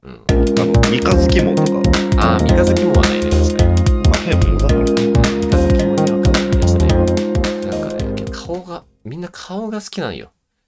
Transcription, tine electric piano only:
0, 0, Header, 1, 2, 480
1, 0, Start_track
1, 0, Tempo, 550459
1, 252, Time_signature, 4, 2, 24, 8
1, 9162, End_track
2, 0, Start_track
2, 0, Title_t, "Tine electric piano"
2, 0, Program_c, 0, 4
2, 254, Note_on_c, 0, 56, 76
2, 257, Note_on_c, 0, 61, 67
2, 261, Note_on_c, 0, 65, 68
2, 265, Note_on_c, 0, 70, 82
2, 393, Control_c, 0, 64, 127
2, 964, Note_off_c, 0, 61, 0
2, 968, Note_on_c, 0, 55, 77
2, 971, Note_off_c, 0, 65, 0
2, 973, Note_off_c, 0, 56, 0
2, 975, Note_on_c, 0, 61, 67
2, 978, Note_off_c, 0, 70, 0
2, 982, Note_on_c, 0, 65, 70
2, 984, Control_c, 0, 64, 0
2, 989, Note_on_c, 0, 72, 83
2, 1151, Control_c, 0, 64, 127
2, 2146, Note_off_c, 0, 55, 0
2, 2150, Note_off_c, 0, 61, 0
2, 2153, Note_off_c, 0, 65, 0
2, 2157, Note_off_c, 0, 72, 0
2, 2168, Note_on_c, 0, 56, 75
2, 2174, Note_on_c, 0, 63, 65
2, 2181, Note_on_c, 0, 65, 69
2, 2183, Control_c, 0, 64, 0
2, 2189, Note_on_c, 0, 72, 78
2, 2358, Control_c, 0, 64, 127
2, 4055, Note_off_c, 0, 56, 0
2, 4058, Note_off_c, 0, 63, 0
2, 4062, Note_off_c, 0, 65, 0
2, 4066, Note_off_c, 0, 72, 0
2, 4094, Note_on_c, 0, 56, 77
2, 4097, Note_on_c, 0, 61, 72
2, 4100, Note_on_c, 0, 65, 72
2, 4104, Control_c, 0, 64, 0
2, 4104, Note_on_c, 0, 70, 90
2, 4272, Control_c, 0, 64, 127
2, 4803, Note_off_c, 0, 61, 0
2, 4806, Note_on_c, 0, 55, 77
2, 4810, Note_off_c, 0, 65, 0
2, 4813, Note_off_c, 0, 56, 0
2, 4813, Note_on_c, 0, 61, 70
2, 4818, Note_off_c, 0, 70, 0
2, 4820, Note_on_c, 0, 65, 70
2, 4822, Control_c, 0, 64, 0
2, 4827, Note_on_c, 0, 72, 88
2, 4982, Control_c, 0, 64, 127
2, 5985, Note_off_c, 0, 55, 0
2, 5989, Note_off_c, 0, 61, 0
2, 5992, Note_off_c, 0, 65, 0
2, 5996, Note_off_c, 0, 72, 0
2, 6007, Note_on_c, 0, 56, 76
2, 6015, Note_on_c, 0, 63, 69
2, 6021, Note_on_c, 0, 65, 66
2, 6023, Control_c, 0, 64, 0
2, 6028, Note_on_c, 0, 72, 84
2, 6186, Control_c, 0, 64, 127
2, 6485, Note_off_c, 0, 72, 0
2, 6496, Note_on_c, 0, 72, 70
2, 6722, Note_off_c, 0, 72, 0
2, 6737, Note_on_c, 0, 75, 74
2, 6882, Note_off_c, 0, 75, 0
2, 6893, Note_on_c, 0, 72, 62
2, 6951, Note_off_c, 0, 56, 0
2, 6954, Note_off_c, 0, 63, 0
2, 6958, Note_off_c, 0, 65, 0
2, 6966, Note_on_c, 0, 56, 68
2, 6973, Note_on_c, 0, 60, 71
2, 6980, Note_on_c, 0, 67, 62
2, 6984, Control_c, 0, 64, 0
2, 6987, Note_on_c, 0, 70, 74
2, 7118, Note_off_c, 0, 72, 0
2, 7136, Control_c, 0, 64, 127
2, 7910, Note_off_c, 0, 56, 0
2, 7914, Note_off_c, 0, 60, 0
2, 7917, Note_off_c, 0, 67, 0
2, 7921, Note_off_c, 0, 70, 0
2, 7942, Control_c, 0, 64, 0
2, 9162, End_track
0, 0, End_of_file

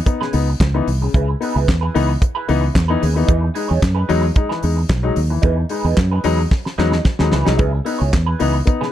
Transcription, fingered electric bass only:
0, 0, Header, 1, 2, 480
1, 0, Start_track
1, 0, Key_signature, 4, "minor"
1, 0, Tempo, 538455
1, 1014, Time_signature, 4, 2, 24, 8
1, 7946, End_track
2, 0, Start_track
2, 0, Title_t, "Fingered electric bass"
2, 0, Program_c, 0, 33
2, 303, Note_on_c, 0, 37, 77
2, 476, Note_off_c, 0, 37, 0
2, 538, Note_on_c, 0, 37, 82
2, 713, Note_off_c, 0, 37, 0
2, 781, Note_on_c, 0, 36, 77
2, 955, Note_off_c, 0, 36, 0
2, 1018, Note_on_c, 0, 37, 107
2, 1192, Note_off_c, 0, 37, 0
2, 1390, Note_on_c, 0, 37, 96
2, 1469, Note_off_c, 0, 37, 0
2, 1502, Note_on_c, 0, 40, 87
2, 1675, Note_off_c, 0, 40, 0
2, 1746, Note_on_c, 0, 37, 84
2, 1917, Note_off_c, 0, 37, 0
2, 2224, Note_on_c, 0, 37, 88
2, 2396, Note_off_c, 0, 37, 0
2, 2456, Note_on_c, 0, 40, 84
2, 2631, Note_off_c, 0, 40, 0
2, 2703, Note_on_c, 0, 39, 86
2, 2875, Note_off_c, 0, 39, 0
2, 2931, Note_on_c, 0, 40, 92
2, 3108, Note_off_c, 0, 40, 0
2, 3306, Note_on_c, 0, 40, 97
2, 3386, Note_off_c, 0, 40, 0
2, 3410, Note_on_c, 0, 42, 90
2, 3587, Note_off_c, 0, 42, 0
2, 3657, Note_on_c, 0, 40, 72
2, 3831, Note_off_c, 0, 40, 0
2, 4133, Note_on_c, 0, 40, 81
2, 4309, Note_off_c, 0, 40, 0
2, 4364, Note_on_c, 0, 35, 81
2, 4543, Note_off_c, 0, 35, 0
2, 4607, Note_on_c, 0, 39, 80
2, 4785, Note_off_c, 0, 39, 0
2, 4843, Note_on_c, 0, 40, 93
2, 5022, Note_off_c, 0, 40, 0
2, 5212, Note_on_c, 0, 40, 94
2, 5297, Note_off_c, 0, 40, 0
2, 5327, Note_on_c, 0, 42, 97
2, 5505, Note_off_c, 0, 42, 0
2, 5571, Note_on_c, 0, 40, 78
2, 5747, Note_off_c, 0, 40, 0
2, 6049, Note_on_c, 0, 40, 83
2, 6226, Note_off_c, 0, 40, 0
2, 6421, Note_on_c, 0, 39, 85
2, 6503, Note_off_c, 0, 39, 0
2, 6534, Note_on_c, 0, 37, 77
2, 6627, Note_off_c, 0, 37, 0
2, 6667, Note_on_c, 0, 36, 93
2, 6770, Note_off_c, 0, 36, 0
2, 6770, Note_on_c, 0, 37, 100
2, 6947, Note_off_c, 0, 37, 0
2, 7145, Note_on_c, 0, 37, 94
2, 7225, Note_off_c, 0, 37, 0
2, 7254, Note_on_c, 0, 40, 87
2, 7429, Note_off_c, 0, 40, 0
2, 7497, Note_on_c, 0, 37, 73
2, 7671, Note_off_c, 0, 37, 0
2, 7946, End_track
0, 0, End_of_file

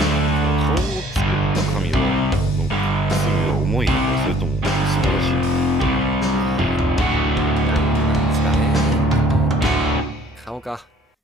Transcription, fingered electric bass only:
0, 0, Header, 1, 2, 480
1, 0, Start_track
1, 0, Tempo, 776197
1, 473, Time_signature, 4, 2, 24, 8
1, 6893, End_track
2, 0, Start_track
2, 0, Title_t, "Fingered electric bass"
2, 0, Program_c, 0, 33
2, 0, Note_on_c, 0, 38, 96
2, 450, Note_off_c, 0, 38, 0
2, 716, Note_on_c, 0, 31, 106
2, 938, Note_off_c, 0, 31, 0
2, 950, Note_on_c, 0, 31, 83
2, 1175, Note_off_c, 0, 31, 0
2, 1197, Note_on_c, 0, 36, 93
2, 1419, Note_off_c, 0, 36, 0
2, 1436, Note_on_c, 0, 31, 86
2, 1659, Note_off_c, 0, 31, 0
2, 1668, Note_on_c, 0, 31, 100
2, 2127, Note_off_c, 0, 31, 0
2, 2151, Note_on_c, 0, 31, 84
2, 2376, Note_off_c, 0, 31, 0
2, 2396, Note_on_c, 0, 36, 102
2, 2619, Note_off_c, 0, 36, 0
2, 2634, Note_on_c, 0, 31, 82
2, 2858, Note_off_c, 0, 31, 0
2, 2875, Note_on_c, 0, 31, 103
2, 3098, Note_off_c, 0, 31, 0
2, 3118, Note_on_c, 0, 29, 100
2, 3572, Note_off_c, 0, 29, 0
2, 3599, Note_on_c, 0, 36, 99
2, 4053, Note_off_c, 0, 36, 0
2, 4073, Note_on_c, 0, 29, 87
2, 4298, Note_off_c, 0, 29, 0
2, 4316, Note_on_c, 0, 26, 103
2, 5866, Note_off_c, 0, 26, 0
2, 5953, Note_on_c, 0, 26, 99
2, 6152, Note_off_c, 0, 26, 0
2, 6893, End_track
0, 0, End_of_file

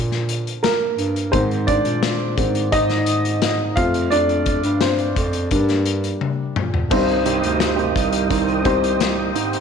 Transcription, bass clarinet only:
0, 0, Header, 1, 2, 480
1, 0, Start_track
1, 0, Key_signature, -3, "minor"
1, 0, Tempo, 696864
1, 920, Time_signature, 4, 2, 24, 8
1, 6616, End_track
2, 0, Start_track
2, 0, Title_t, "Bass clarinet"
2, 0, Program_c, 0, 71
2, 0, Note_on_c, 0, 46, 85
2, 464, Note_off_c, 0, 46, 0
2, 673, Note_on_c, 0, 43, 83
2, 899, Note_off_c, 0, 43, 0
2, 917, Note_on_c, 0, 44, 89
2, 1253, Note_off_c, 0, 44, 0
2, 1276, Note_on_c, 0, 46, 75
2, 1612, Note_off_c, 0, 46, 0
2, 1634, Note_on_c, 0, 44, 94
2, 2569, Note_off_c, 0, 44, 0
2, 2595, Note_on_c, 0, 41, 86
2, 2820, Note_off_c, 0, 41, 0
2, 2835, Note_on_c, 0, 41, 83
2, 3172, Note_off_c, 0, 41, 0
2, 3195, Note_on_c, 0, 43, 85
2, 3532, Note_off_c, 0, 43, 0
2, 3557, Note_on_c, 0, 41, 91
2, 3782, Note_off_c, 0, 41, 0
2, 3798, Note_on_c, 0, 43, 96
2, 4252, Note_off_c, 0, 43, 0
2, 4520, Note_on_c, 0, 46, 71
2, 4743, Note_off_c, 0, 46, 0
2, 4759, Note_on_c, 0, 36, 89
2, 5095, Note_off_c, 0, 36, 0
2, 5119, Note_on_c, 0, 38, 83
2, 5455, Note_off_c, 0, 38, 0
2, 5480, Note_on_c, 0, 36, 97
2, 6414, Note_off_c, 0, 36, 0
2, 6442, Note_on_c, 0, 44, 69
2, 6616, Note_off_c, 0, 44, 0
2, 6616, End_track
0, 0, End_of_file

